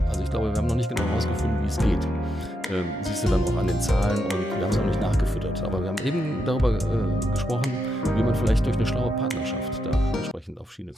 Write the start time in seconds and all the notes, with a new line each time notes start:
Already playing: D#2 C#3 F3 G#3 C4 D#4 C5 D#5 F5
0.14 C#2, closed hi-hat
0.55 D#2, closed hi-hat
0.69 closed hi-hat
0.83 closed hi-hat
0.96 E2 F#3 G#3 B3 D4, finger snap, closed hi-hat
1.39 D2, closed hi-hat
1.78 D#2 F3 G3 A#3 C#4 D#5 F5, kick, closed hi-hat
1.83 C#4
2.43 muted fingered electric bass stroke
2.64 finger snap, closed hi-hat
3.05 D#4, muted fingered electric bass stroke
3.26 C2 F4, kick
3.47 A#1, closed hi-hat
3.68 G4
3.88 A#1 A#4 C5, kick, closed hi-hat
4.02 closed hi-hat
4.10 A#4 C#5
4.16 closed hi-hat
4.30 G4, finger snap, closed hi-hat
4.51 F4
4.70 G#1 D#3 G3 A#3 C4, closed hi-hat
4.75 C4
5.13 kick, closed hi-hat
5.77 muted fingered electric bass stroke
5.97 finger snap, closed hi-hat
6.39 muted fingered electric bass stroke
6.60 G1, kick
6.80 G#1, closed hi-hat
7.22 G1, closed hi-hat
7.36 closed hi-hat
7.50 closed hi-hat
7.64 finger snap, closed hi-hat
8.03 G1 D#3 G3 A#3, closed hi-hat
8.08 D#4
8.47 G#1, kick, closed hi-hat
9.10 muted fingered electric bass stroke
9.30 finger snap, closed hi-hat
9.72 muted fingered electric bass stroke
9.93 G1 G4, kick
10.13 D#3 G3 A#3 D#4 A#4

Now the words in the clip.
Also ich glaube, wir haben noch nicht genau herausgefunden, wie es geht. Ähm, siehst du dann auch an den Zahlen und wir haben es auch nicht nachgefüttert. Aber wir haben eben darüber äh, gesprochen, wie man vielleicht durch eine schlaue Partnerschaft da entsprechend auf Schiene kommt.